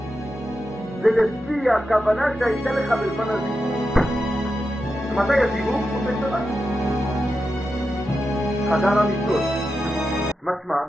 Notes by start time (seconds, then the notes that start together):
Already playing: C#2 D#3 G#3 B3 D#4 F#4 C#5 G#5
0.76 F#3 F#5
1.58 C#2 E3 G#3 E4 G#4 C#5 C#6
2.39 C#4 C#6 G#6
3.19 B3 B5
4.82 C#3 D#3 A3 B3 D#4 F#4 A5
6.32 G6
6.45 G#3 G#5
7.26 F#3 F#5
8.06 C#2 C#3 E3 G#3 B3 G#4 C#5 G#5 C#6 G6
9.29 E4 E6
9.69 D#4 D#6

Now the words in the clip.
זה לפי הכוונה שהייתה לך בזמן הזיווג. ומתי הזיווג? מתי טבעת. חדר המיטות, משמע